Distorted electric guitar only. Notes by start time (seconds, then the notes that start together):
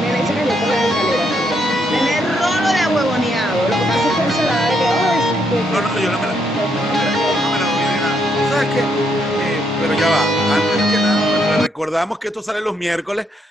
0.08 D#3 F#3 A#3 D#4
0.29 G#2 D#3 G#3 B3 D#4
0.49 G#3 B3 D#4
0.69 D#3 G#3 B3 D#4
0.89 G#2 D#3 G#3 B3 D#4
1.10 D#3 G#3 B3 D#4
1.29 G#2 D#3 G#3 B3 D#4
1.50 D#3 G#3 B3 D#4
1.70 G#3 B3 D#4
1.90 G#2 D#3 G#3 B3 D#4
2.10 G#3 B3 D#4
2.30 D#3 G#3 B3 D#4
2.51 G#2 D#3 G#3 B3 D#4
2.71 D#3 G#3 B3 D#4
2.90 G#2 D#3 G#3 B3 D#4
3.11 D#3 G#3 B3 D#4
3.31 G#3 B3 D#4
3.52 D#2 A#2 D#3 F#3 A#3 D#4
3.71 D#3 F#3 A#3 D#4
3.92 D#3 F#3 A#3 D#4
4.12 D#2 A#2 D#3 F#3 A#3 D#4
4.31 D#3 F#3 A#3 D#4
4.52 D#2 A#2 D#3 F#3 A#3 D#4
4.72 D#3 F#3 A#3 D#4
4.93 D#3 F#3 A#3 D#4
5.12 D#2 A#2 D#3 F#3 A#3 D#4
5.33 D#3 F#3 A#3 D#4
5.53 D#3 F#3 A#3 D#4
5.72 D#2 A#2 D#3 F#3 A#3 D#4
5.92 D#3 F#3 A#3 D#4
6.13 D#2 A#2 D#3 F#3 A#3 D#4
6.33 D#3 F#3 A#3 D#4
6.54 C#3 G#3 C#4 D#4 G#4
6.73 C#3 G#3 C#4 D#4 G#4
6.94 C#4 D#4 G#4
7.15 G#3 C#4 D#4 G#4
7.36 C#3 G#3 C#4 D#4 G#4
7.56 G#3 C#4 D#4 G#4
7.75 C#3 G#3 C#4 D#4 G#4
7.96 G#3 C#4 D#4 G#4
8.16 C#4 D#4 G#4
8.35 C#3 G#3 C#4 D#4 G#4
8.56 C#4 D#4 G#4
8.76 G#3 C#4 D#4 G#4
8.96 C#3 G#3 C#4 D#4 G#4
9.17 G#3 C#4 D#4 G#4
9.36 C#3 G#3 C#4 D#4 G#4
9.55 G#3 C#4 D#4 G#4
9.75 C#4 D#4 G#4
9.96 G#2 D#3 G#3
10.37 G#2 D#3 G#3
10.57 G#2 D#3 G#3
10.76 G#2 D#3 G#3
11.16 G#2 D#3 G#3
11.37 G#2 D#3 G#3
11.57 B2 F#3 B3